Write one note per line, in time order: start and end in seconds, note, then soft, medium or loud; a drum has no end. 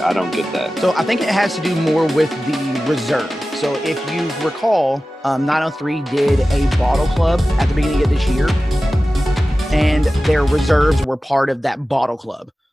0.00 2.72 F#2 medium
0.00 4.48 C#3 medium
0.00 2.72 A3 medium
0.00 2.72 F#4 medium
0.00 2.72 C#5 medium
0.00 riser medium
0.11 0.15 C#4 medium
0.11 snare medium
0.11 closed hi-hat medium
0.11 tambourine soft
0.22 0.29 F#4 loud
0.22 0.29 F#4 medium
0.22 closed hi-hat soft
0.33 0.40 F#4 medium
0.33 snare medium
0.33 open hi-hat loud
0.33 tambourine medium
0.44 0.48 G#3 loud
0.44 0.51 A4 medium
0.44 0.51 C#5 medium
0.44 closed hi-hat medium
0.44 tambourine soft
0.55 0.59 F#3 medium
0.55 0.62 F#4 medium
0.55 snare medium
0.55 closed hi-hat soft
0.55 tambourine soft
0.66 0.73 F#4 medium
0.66 closed hi-hat soft
0.77 0.81 C#4 medium
0.77 0.84 C#5 medium
0.77 0.84 E5 medium
0.77 0.84 E5 loud
0.77 snare medium
0.77 open hi-hat loud
0.77 tambourine medium
0.88 0.95 F#4 medium
0.88 0.95 F#4 loud
0.88 0.95 F#4 medium
0.88 closed hi-hat soft
0.88 tambourine soft
0.99 1.06 F#4 medium
0.99 snare medium
0.99 closed hi-hat soft
0.99 tambourine soft
1.10 1.15 G#3 loud
1.10 1.18 A4 medium
1.10 1.17 C#5 medium
1.10 1.17 C#5 loud
1.10 closed hi-hat soft
1.21 1.26 F#3 medium
1.21 1.28 F#4 medium
1.21 1.29 F#4 medium
1.21 snare medium
1.21 open hi-hat loud
1.21 tambourine medium
1.32 1.40 F#4 medium
1.32 closed hi-hat medium
1.32 tambourine soft
1.43 1.48 C#4 medium
1.43 1.51 A4 medium
1.43 1.50 C#5 loud
1.43 1.51 C#5 loud
1.43 snare medium
1.43 closed hi-hat medium
1.43 tambourine soft
1.54 1.62 F#4 medium
1.54 1.61 F#4 loud
1.54 1.62 F#4 medium
1.54 closed hi-hat soft
1.65 1.73 F#4 medium
1.65 snare medium
1.65 open hi-hat loud
1.65 tambourine medium
1.76 1.81 G#3 loud
1.76 1.84 C#5 medium
1.76 1.84 E5 medium
1.76 1.84 E5 loud
1.76 closed hi-hat medium
1.76 tambourine soft
1.87 1.92 F#3 medium
1.87 1.95 F#4 medium
1.87 snare medium
1.87 closed hi-hat medium
1.87 tambourine soft
1.98 2.06 F#4 medium
1.98 closed hi-hat soft
2.09 2.14 C#4 medium
2.09 2.17 F#4 medium
2.09 snare medium
2.09 open hi-hat loud
2.09 tambourine medium
2.20 2.27 F#4 loud
2.20 2.28 A4 medium
2.20 2.28 F#5 medium
2.20 2.28 F#5 loud
2.20 closed hi-hat medium
2.20 tambourine soft
2.31 2.39 F#4 medium
2.31 snare medium
2.31 closed hi-hat soft
2.31 tambourine soft
2.42 2.47 G#3 loud
2.42 2.50 F#4 medium
2.42 closed hi-hat soft
2.53 2.58 F#3 medium
2.53 2.61 F#4 medium
2.53 2.61 D5 medium
2.53 snare medium
2.53 open hi-hat loud
2.53 tambourine medium
2.64 2.72 F#4 medium
2.64 closed hi-hat medium
2.64 tambourine soft
2.75 4.50 C#2 medium
2.75 4.50 G#3 medium
2.75 2.80 G#3 medium
2.75 4.50 E4 medium
2.75 4.50 G#4 medium
2.75 2.83 C#5 medium
2.75 2.83 E5 loud
2.75 snare medium
2.75 closed hi-hat medium
2.75 tambourine soft
2.86 2.93 C#4 loud
2.86 2.94 G#4 medium
2.86 snare medium
2.86 closed hi-hat soft
2.97 3.05 G#4 medium
2.97 snare loud
2.97 open hi-hat loud
2.97 tambourine medium
3.08 3.13 C#3 loud
3.08 3.16 G#4 medium
3.08 snare medium
3.08 closed hi-hat medium
3.08 tambourine soft
3.19 3.24 C#3 medium
3.19 snare medium
3.19 closed hi-hat medium
3.19 tambourine soft
3.30 3.38 G#4 medium
3.30 snare medium
3.30 closed hi-hat soft
3.41 3.46 G#3 medium
3.41 3.49 G#4 medium
3.41 snare medium
3.41 open hi-hat loud
3.41 tambourine medium
3.52 3.60 C#4 loud
3.52 3.60 G#4 medium
3.52 snare medium
3.52 closed hi-hat medium
3.52 tambourine soft
3.64 snare loud
3.64 closed hi-hat medium
3.64 tambourine soft
3.74 3.79 C#3 loud
3.74 3.82 G#4 medium
3.74 snare medium
3.74 closed hi-hat soft
3.85 3.90 C#3 medium
3.85 3.93 G#4 medium
3.85 snare loud
3.85 open hi-hat loud
3.85 tambourine medium
3.96 4.04 C#5 medium
3.96 4.04 F#5 medium
3.96 snare medium
3.96 closed hi-hat medium
3.96 tambourine soft
4.07 4.12 G#3 medium
4.07 4.15 G#4 medium
4.07 snare loud
4.07 closed hi-hat medium
4.07 tambourine soft
4.19 4.26 C#4 loud
4.19 4.26 G#4 medium
4.19 snare medium
4.19 closed hi-hat soft
4.30 4.37 B4 medium
4.30 4.37 G#5 loud
4.30 snare loud
4.30 open hi-hat loud
4.30 tambourine medium
4.41 4.45 C#3 loud
4.41 4.48 F#4 medium
4.41 snare medium
4.41 closed hi-hat medium
4.41 tambourine soft
4.52 6.26 B2 medium
4.52 6.26 F#3 medium
4.52 6.26 D4 medium
4.52 6.26 B4 medium
4.52 6.26 F#5 medium
5.40 swell medium
6.06 snare medium
6.17 snare medium
6.28 9.78 F#3 medium
6.28 6.33 F#3 medium
6.28 9.78 A3 medium
6.28 11.04 C#4 medium
6.28 6.36 A4 medium
6.28 6.36 C#5 loud
6.28 kick loud
6.28 closed hi-hat medium
6.28 crash loud
6.28 tambourine soft
6.28 sub drop medium
6.39 6.47 F#4 medium
6.39 closed hi-hat soft
6.50 6.57 F#1 loud
6.50 6.55 C#4 medium
6.50 6.58 F#4 medium
6.50 open hi-hat loud
6.50 tambourine medium
6.61 6.68 F#1 medium
6.61 6.68 F#4 loud
6.61 6.69 F#4 medium
6.61 closed hi-hat medium
6.61 tambourine soft
6.72 kick loud
6.72 clap loud
6.72 closed hi-hat medium
6.72 tambourine soft
6.83 6.88 G#3 loud
6.83 6.91 F#4 medium
6.83 closed hi-hat soft
6.94 7.01 F#1 medium
6.94 6.99 F#3 medium
6.94 7.02 F#4 medium
6.94 open hi-hat loud
6.94 tambourine medium
7.05 7.12 E1 medium
7.05 7.13 F#4 medium
7.05 closed hi-hat medium
7.05 tambourine soft
7.16 7.21 C#4 medium
7.16 kick loud
7.16 closed hi-hat medium
7.16 tambourine soft
7.27 7.35 F#4 loud
7.27 7.35 F#4 medium
7.27 closed hi-hat soft
7.39 7.45 F#1 medium
7.39 7.46 F#4 medium
7.39 kick medium
7.39 open hi-hat loud
7.39 tambourine medium
7.50 7.56 F#1 medium
7.50 7.54 G#3 loud
7.50 7.57 A4 medium
7.50 7.57 C#5 loud
7.50 7.57 C#5 medium
7.50 closed hi-hat medium
7.50 tambourine soft
7.61 7.65 F#3 medium
7.61 7.68 F#4 medium
7.61 kick loud
7.61 clap loud
7.61 closed hi-hat medium
7.61 tambourine soft
7.72 7.78 F#1 medium
7.72 7.79 F#4 medium
7.72 closed hi-hat soft
7.83 7.87 C#4 medium
7.83 7.90 C#5 medium
7.83 7.90 E5 medium
7.83 open hi-hat loud
7.83 tambourine medium
7.94 8.00 F#1 medium
7.94 8.01 F#4 medium
7.94 8.01 F#4 loud
7.94 8.01 F#4 medium
7.94 closed hi-hat medium
7.94 tambourine soft
8.05 8.12 F#4 medium
8.05 kick loud
8.05 closed hi-hat medium
8.05 tambourine soft
8.16 8.20 G#3 loud
8.16 8.23 A4 medium
8.16 8.23 C#5 loud
8.16 8.23 C#5 medium
8.16 closed hi-hat soft
8.27 8.34 F#1 loud
8.27 8.31 F#3 medium
8.27 8.34 F#4 medium
8.27 open hi-hat loud
8.27 tambourine medium
8.38 8.45 F#1 medium
8.38 8.45 F#4 medium
8.38 closed hi-hat medium
8.38 tambourine soft
8.49 8.54 C#4 medium
8.49 8.56 A4 medium
8.49 8.56 C#5 medium
8.49 kick loud
8.49 clap loud
8.49 closed hi-hat medium
8.49 tambourine soft
8.60 8.67 F#4 loud
8.60 8.67 F#4 medium
8.60 closed hi-hat soft
8.71 8.78 F#1 medium
8.71 8.78 F#4 medium
8.71 8.79 F#4 medium
8.71 open hi-hat loud
8.71 tambourine medium
8.82 8.89 E1 medium
8.82 8.87 G#3 loud
8.82 8.90 C#5 medium
8.82 8.90 E5 loud
8.82 8.90 E5 medium
8.82 closed hi-hat medium
8.82 tambourine soft
8.93 8.98 F#3 medium
8.93 9.01 F#4 medium
8.93 kick loud
8.93 closed hi-hat medium
8.93 tambourine soft
9.04 9.12 F#4 medium
9.04 closed hi-hat soft
9.15 9.22 F#1 medium
9.15 9.20 C#4 medium
9.15 9.23 F#4 medium
9.15 open hi-hat loud
9.15 tambourine medium
9.26 9.33 F#1 medium
9.26 9.33 F#4 loud
9.26 9.34 A4 medium
9.26 9.34 F#5 medium
9.26 closed hi-hat medium
9.26 tambourine soft
9.37 9.45 F#4 medium
9.37 kick loud
9.37 clap loud
9.37 closed hi-hat medium
9.37 tambourine soft
9.48 9.55 F#1 medium
9.48 9.53 G#3 loud
9.48 9.56 F#4 medium
9.48 closed hi-hat soft
9.59 9.64 F#3 medium
9.59 9.67 F#4 medium
9.59 9.67 D5 medium
9.59 open hi-hat loud
9.59 tambourine medium
9.70 9.77 F#1 medium
9.70 9.78 F#4 medium
9.70 closed hi-hat medium
9.70 tambourine soft
9.81 11.04 E3 medium
9.81 11.04 G#3 medium
9.81 9.86 G#3 medium
9.81 9.89 C#5 medium
9.81 9.89 E5 loud
9.81 kick loud
9.81 closed hi-hat medium
9.81 tambourine soft
9.92 9.99 C#4 loud
9.92 10.00 G#4 medium
9.92 closed hi-hat soft
10.03 10.10 C#2 loud
10.03 10.11 G#4 medium
10.03 open hi-hat loud
10.03 tambourine medium
10.14 10.21 C#2 medium
10.14 10.19 C#3 loud
10.14 10.22 G#4 medium
10.14 closed hi-hat medium
10.14 tambourine soft
10.25 10.30 C#3 medium
10.25 kick loud
10.25 clap loud
10.25 closed hi-hat medium
10.25 tambourine soft
10.36 10.44 G#4 medium
10.36 closed hi-hat soft
10.47 10.54 C#2 loud
10.47 10.52 G#3 medium
10.47 10.55 G#4 medium
10.47 open hi-hat loud
10.47 tambourine medium
10.58 10.65 B1 medium
10.58 10.65 C#4 loud
10.58 10.66 G#4 medium
10.58 closed hi-hat medium
10.58 tambourine soft
10.69 kick loud
10.69 closed hi-hat medium
10.69 tambourine soft
10.80 10.85 C#3 loud
10.80 10.88 G#4 medium
10.80 closed hi-hat soft
10.91 10.98 C#2 medium
10.91 10.96 C#3 medium
10.91 10.99 G#4 medium
10.91 kick medium
10.91 open hi-hat loud
10.91 tambourine medium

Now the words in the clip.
I don't get that. So I think it has to do more with the reserve. So if you recall, um, 903 did a bottle club at the beginning of this year, and their reserves were part of that bottle club.